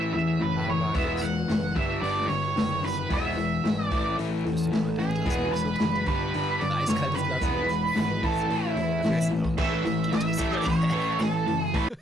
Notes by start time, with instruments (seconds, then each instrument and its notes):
Already playing: picked electric bass A1, distorted electric guitar A2 E3 A3, lead electric guitar E5
0.01 twelve-string acoustic guitar A3 C#4 E4
0.13 picked electric bass E2, distorted electric guitar A2 E3, lead electric guitar E5
0.27 twelve-string acoustic guitar A3 C#4 E4
0.40 picked electric bass F#1, distorted electric guitar A2 E3, twelve-string acoustic guitar A2 E3 A3 C#4 E4, lead electric guitar B4
0.67 distorted electric guitar A2 E3, twelve-string acoustic guitar E3 A3 C#4, lead electric guitar C#5
0.71 twelve-string acoustic guitar E4
0.93 picked electric bass E1, twelve-string acoustic guitar E2 B2 E3 G#3 B3 F#4, distorted electric guitar E3 G#3 B3, lead electric guitar E5, kick, open hi-hat
1.21 distorted electric guitar E3 G#3, twelve-string acoustic guitar E3 G#3 B3 F#4, lead electric guitar F#5, open hi-hat
1.36 twelve-string acoustic guitar E3 G#3 B3 F#4
1.48 picked electric bass F#1, twelve-string acoustic guitar E2 B2 E3 G#3 B3 F#4, distorted electric guitar E3 G#3, snare, open hi-hat
1.63 twelve-string acoustic guitar E3 G#3 B3 F#4
1.75 picked electric bass G1, distorted electric guitar G2 D3 G3, twelve-string acoustic guitar G3 B3 D4, lead electric guitar E5, kick, open hi-hat
1.79 twelve-string acoustic guitar G4
1.89 twelve-string acoustic guitar G3 B3 D4 G4
2.01 picked electric bass G1, distorted electric guitar G2 D3 G3, lead electric guitar D5, open hi-hat
2.17 twelve-string acoustic guitar G3 B3 D4 G4, snare
2.28 picked electric bass G1, distorted electric guitar G2 D3, lead electric guitar C#5, open hi-hat
2.43 twelve-string acoustic guitar G3 B3 D4 G4
2.56 picked electric bass F#1, distorted electric guitar G2 D3, twelve-string acoustic guitar G2 D3 G3 B3 D4 G4, snare, open hi-hat
2.83 distorted electric guitar G2 D3, twelve-string acoustic guitar G3 B3 D4 G4, lead electric guitar B4, open hi-hat
3.09 picked electric bass E1, twelve-string acoustic guitar E2 B2 F#3 G#3 B3 G#4, distorted electric guitar E3 G#3 B3, kick, open hi-hat
3.13 lead electric guitar E5
3.36 distorted electric guitar E3 G#3, twelve-string acoustic guitar F#3 G#3 B3 G#4, open hi-hat
3.51 twelve-string acoustic guitar F#3 G#3 B3 G#4
3.64 picked electric bass G#1, twelve-string acoustic guitar E2 B2 F#3 G#3 B3 G#4, distorted electric guitar E3 G#3, snare, open hi-hat
3.78 twelve-string acoustic guitar F#3 G#3 B3 G#4
3.84 lead electric guitar D5
3.91 picked electric bass A1, distorted electric guitar A2 E3 A3, twelve-string acoustic guitar E3 A3 C#4 A4, kick, open hi-hat
4.05 twelve-string acoustic guitar A3 C#4 A4
4.17 picked electric bass A1, distorted electric guitar A2 E3 A3, open hi-hat
4.31 twelve-string acoustic guitar A3 C#4 A4
4.45 picked electric bass E2, distorted electric guitar A2 E3, open hi-hat
4.58 twelve-string acoustic guitar A3 C#4 A4
4.72 picked electric bass A1, distorted electric guitar A2 E3, twelve-string acoustic guitar A2 E3 A3 C#4 A4, snare, open hi-hat
4.98 distorted electric guitar A2 E3, twelve-string acoustic guitar E3 A3 C#4 A4, lead electric guitar G#4, open hi-hat
5.25 picked electric bass E1, twelve-string acoustic guitar E2 B2 F#3 G#3 B3 G#4, distorted electric guitar E3 G#3 B3, kick, open hi-hat
5.53 distorted electric guitar E3 G#3, twelve-string acoustic guitar F#3 G#3, lead electric guitar B4, open hi-hat
5.66 twelve-string acoustic guitar F#3 G#3 B3 G#4
5.80 picked electric bass F#1, twelve-string acoustic guitar E2 B2 F#3 G#3 B3 G#4, distorted electric guitar E3 G#3, snare, open hi-hat
5.93 twelve-string acoustic guitar F#3 G#3 B3 G#4
6.06 picked electric bass G1, distorted electric guitar G2 D3 G3, twelve-string acoustic guitar G3 B3 D4, lead electric guitar B4, kick, open hi-hat
6.10 twelve-string acoustic guitar G4
6.21 twelve-string acoustic guitar G3 B3 D4 G4
6.34 picked electric bass G1, distorted electric guitar G2 D3 G3, open hi-hat
6.48 twelve-string acoustic guitar G3 B3 D4
6.60 picked electric bass G1, distorted electric guitar G2 D3, lead electric guitar D5, open hi-hat
6.75 twelve-string acoustic guitar G3 B3 D4 G4
6.88 picked electric bass F#1, distorted electric guitar G2 D3, twelve-string acoustic guitar G2 D3 G3 B3 D4 G4, lead electric guitar C#5, snare, open hi-hat
7.14 distorted electric guitar G2 D3, twelve-string acoustic guitar G3 B3 D4 G4, lead electric guitar B4, open hi-hat
7.41 picked electric bass E1, twelve-string acoustic guitar E2 B2 F#3 G#3 B3 E4, distorted electric guitar E3 G#3 B3, kick, open hi-hat
7.68 distorted electric guitar E3 G#3, twelve-string acoustic guitar F#3 G#3 B3, open hi-hat
7.83 twelve-string acoustic guitar F#3 G#3 B3 E4
7.95 picked electric bass G#1, twelve-string acoustic guitar E2 B2 F#3 G#3 B3 E4, distorted electric guitar E3 G#3, lead electric guitar B4, snare, open hi-hat
8.10 twelve-string acoustic guitar F#3 G#3 B3 E4
8.22 picked electric bass A1, distorted electric guitar A2 E3 A3, twelve-string acoustic guitar E3 A3 C#4 E4, lead electric guitar A4, kick, open hi-hat
8.36 twelve-string acoustic guitar A3 C#4 E4
8.49 picked electric bass A1, distorted electric guitar A2 E3 A3, lead electric guitar E4, open hi-hat
8.63 twelve-string acoustic guitar A3 C#4 E4
8.76 picked electric bass E2, distorted electric guitar A2 E3, open hi-hat
8.90 twelve-string acoustic guitar A3 C#4 E4
9.03 picked electric bass A1, distorted electric guitar A2 E3, twelve-string acoustic guitar A2 E3 A3 C#4 E4, snare, open hi-hat
9.30 distorted electric guitar A2 E3, twelve-string acoustic guitar E3 A3 C#4 E4, high tom
9.43 twelve-string acoustic guitar A3 C#4 E4, kick
9.57 picked electric bass A1, twelve-string acoustic guitar A2 E3 A3 C#4 E4, distorted electric guitar A2 E3 A3, lead electric guitar E5, kick, crash
9.85 picked electric bass A1, distorted electric guitar A2 E3, open hi-hat
10.11 picked electric bass A1, twelve-string acoustic guitar A2 E3 A3 C#4 E4, distorted electric guitar A2 E3, lead electric guitar E5, snare, open hi-hat
10.38 picked electric bass A1, distorted electric guitar A2 E3 A3, twelve-string acoustic guitar E3 A3 C#4 E4, kick, open hi-hat
10.57 lead electric guitar D5
10.65 picked electric bass A1, distorted electric guitar A2 E3, lead electric guitar C#5, kick, open hi-hat
10.79 twelve-string acoustic guitar A3 C#4 E4
10.93 picked electric bass A1, distorted electric guitar A2 E3 A3, twelve-string acoustic guitar E3 A3 C#4 E4, open hi-hat
11.20 picked electric bass A1, distorted electric guitar A2 E3, twelve-string acoustic guitar A2 E3 A3 C#4 E4, lead electric guitar A4, snare, open hi-hat
11.47 picked electric bass F#1, distorted electric guitar A2 E3, twelve-string acoustic guitar E3 A3 C#4 E4, open hi-hat
11.60 twelve-string acoustic guitar A3 C#4 E4, lead electric guitar G#4
11.74 picked electric bass A1, distorted electric guitar A2 E3 A3, twelve-string acoustic guitar A2 E3 A3 C#4 E4, lead electric guitar B4, kick, open hi-hat